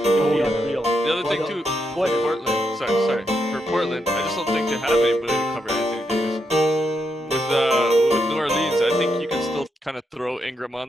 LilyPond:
<<
  \new Staff \with { instrumentName = "Harpsichord" } { \time 4/4 \key g \minor \tempo 4 = 74 << { bes'2 g'4 c''4 | a'4 c''4 bes'8 a'8 g'8 f'8 | g'4 a'16 bes'16 c''16 bes'16 d''8 c''16 bes'4~ bes'16 | } \\ { d'4 f'4 ees'8 d'8 c'8 bes8 | c'4 d'16 ees'16 f'16 ees'16 d'8 c'8 d'4 | ees'4 g'4 f'8 ees'8 d'8 c'8 | } >> }
  \new Staff \with { instrumentName = "Harpsichord" } { \clef bass \time 4/4 \key g \minor g,8 a,8 bes,8 d8 c8 bes,8 a,8 g,8 | a,8 f,8 g,8 a,8 bes,8 c8 bes,8 a,8 | ees4 c8 bes,8 a,8 g,8 f,8 ees,8 | }
>>